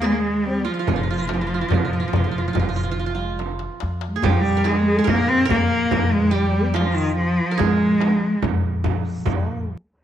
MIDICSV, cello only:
0, 0, Header, 1, 2, 480
1, 0, Start_track
1, 0, Tempo, 837989
1, 506, Time_signature, 4, 2, 24, 8
1, 5600, End_track
2, 0, Start_track
2, 0, Title_t, "Cello"
2, 0, Program_c, 0, 42
2, 29, Note_on_c, 0, 56, 84
2, 68, Note_on_c, 0, 58, 67
2, 76, Note_off_c, 0, 56, 0
2, 113, Note_on_c, 0, 56, 79
2, 122, Note_off_c, 0, 58, 0
2, 269, Note_on_c, 0, 55, 83
2, 278, Note_off_c, 0, 56, 0
2, 385, Note_on_c, 0, 53, 76
2, 394, Note_off_c, 0, 55, 0
2, 1947, Note_off_c, 0, 53, 0
2, 2435, Note_on_c, 0, 55, 97
2, 2458, Note_on_c, 0, 53, 84
2, 2467, Note_off_c, 0, 55, 0
2, 2521, Note_on_c, 0, 55, 94
2, 2530, Note_off_c, 0, 53, 0
2, 2681, Note_on_c, 0, 56, 86
2, 2690, Note_off_c, 0, 55, 0
2, 2923, Note_on_c, 0, 58, 94
2, 2931, Note_off_c, 0, 56, 0
2, 3036, Note_on_c, 0, 60, 104
2, 3044, Note_off_c, 0, 58, 0
2, 3148, Note_off_c, 0, 60, 0
2, 3152, Note_on_c, 0, 58, 93
2, 3515, Note_on_c, 0, 56, 93
2, 3524, Note_off_c, 0, 58, 0
2, 3633, Note_on_c, 0, 55, 83
2, 3642, Note_off_c, 0, 56, 0
2, 3863, Note_on_c, 0, 53, 86
2, 3872, Note_off_c, 0, 55, 0
2, 3901, Note_on_c, 0, 55, 72
2, 3910, Note_off_c, 0, 53, 0
2, 3924, Note_on_c, 0, 53, 87
2, 3932, Note_off_c, 0, 55, 0
2, 3986, Note_on_c, 0, 51, 85
2, 3995, Note_off_c, 0, 53, 0
2, 4098, Note_off_c, 0, 51, 0
2, 4101, Note_on_c, 0, 53, 90
2, 4347, Note_on_c, 0, 56, 87
2, 4355, Note_off_c, 0, 53, 0
2, 4827, Note_off_c, 0, 56, 0
2, 5600, End_track
0, 0, End_of_file